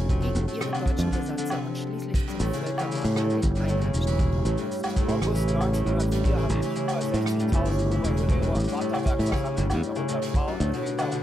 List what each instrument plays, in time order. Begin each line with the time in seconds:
Already playing: fingered electric bass F1, harp C#3
0.09 harp C3, ambient pad F3 C4 D4 A4, kick, shaker
0.22 harp A2, open hi-hat, shaker
0.35 fingered electric bass F1, shaker
0.48 harp A2, open hi-hat, shaker
0.60 harp C3, cross-stick, shaker
0.73 harp D3, open hi-hat, low woodblock, shaker
0.86 kick, shaker
0.99 fingered electric bass F2, harp F3, open hi-hat, shaker
1.11 harp D3, kick, shaker
1.26 shaker
1.38 harp D3, shaker
1.50 harp C3, open hi-hat, low woodblock, shaker
2.14 ambient pad A3 E4 G4 C#5, kick, crash, shaker
2.27 harp G2, open hi-hat
2.40 fingered electric bass A1, harp A2, shaker
2.53 harp C#3, open hi-hat, shaker
2.66 shaker
2.78 harp E3, open hi-hat, low woodblock, shaker
2.91 harp C#3, shaker
2.95 shaker
2.98 shaker
3.01 open hi-hat, shaker
3.04 fingered electric bass A2, shaker
3.07 shaker
3.11 shaker
3.14 cross-stick, shaker
3.17 harp A2, shaker
3.30 harp G2, shaker
3.42 fingered electric bass G1, kick, shaker
3.55 harp G2, open hi-hat, shaker
3.68 harp A2, shaker
3.81 harp C#3, shaker
3.94 fingered electric bass E1, shaker
4.07 harp E3, open hi-hat, shaker
4.19 harp C#3, kick, shaker
4.32 open hi-hat
4.45 fingered electric bass A1, harp A2, shaker
4.58 harp G2, open hi-hat, shaker
4.71 shaker
4.83 harp G2, open hi-hat, low woodblock, shaker
4.96 harp A2, kick, shaker
5.09 fingered electric bass A2, harp C#3, open hi-hat, shaker
5.22 fingered electric bass A1, cross-stick, shaker
5.35 harp E3, shaker
5.48 harp C#3, shaker
5.60 open hi-hat, low woodblock, shaker
5.73 harp A2, shaker
5.86 fingered electric bass A1, harp G2, shaker
6.00 shaker
6.11 harp G2, open hi-hat, shaker
6.24 harp A2, kick, shaker
6.37 harp C#3, open hi-hat
6.50 fingered electric bass A1, shaker
6.62 harp E3, open hi-hat, shaker
6.76 harp C#3, shaker
6.88 open hi-hat, low woodblock, shaker
7.01 harp A2, shaker
7.14 harp G2, fingered electric bass A2, open hi-hat, shaker
7.26 cross-stick, shaker
7.40 harp G2, shaker
7.52 fingered electric bass G1, harp A2, kick, shaker
7.65 harp C#3, open hi-hat, shaker
7.79 shaker
7.91 harp E3, shaker
8.04 fingered electric bass E1, harp C#3, shaker
8.17 open hi-hat, shaker
8.29 harp A2, kick, shaker
8.42 harp G2, open hi-hat, shaker
8.55 fingered electric bass A1, shaker
8.60 shaker
8.64 harp G2, open hi-hat, shaker
8.68 shaker
8.72 shaker
8.77 harp A2, shaker
8.81 shaker
8.93 harp C#3, open hi-hat, low woodblock, shaker
8.99 shaker
9.03 kick, shaker
9.07 shaker
9.19 fingered electric bass A2, harp E3, open hi-hat, shaker
9.26 shaker
9.31 harp C#3, kick, cross-stick, low woodblock
9.45 shaker
9.57 fingered electric bass G1, harp G2, shaker
9.70 fingered electric bass E2, harp G2, open hi-hat, low woodblock, shaker
9.83 shaker
9.95 harp C#3, shaker
10.08 harp A2, shaker
10.21 harp C#3, open hi-hat, shaker
10.24 open hi-hat
10.27 open hi-hat
10.30 open hi-hat
10.32 ambient pad D3 D4 F#4 B4, synth texture F#4 F#5, kick, open hi-hat, shaker
10.47 harp F#2, open hi-hat
10.60 fingered electric bass D2, harp A2, shaker
10.73 harp B2, open hi-hat, shaker
10.86 shaker
10.98 harp D3, open hi-hat, low woodblock, shaker
11.12 harp B2, shaker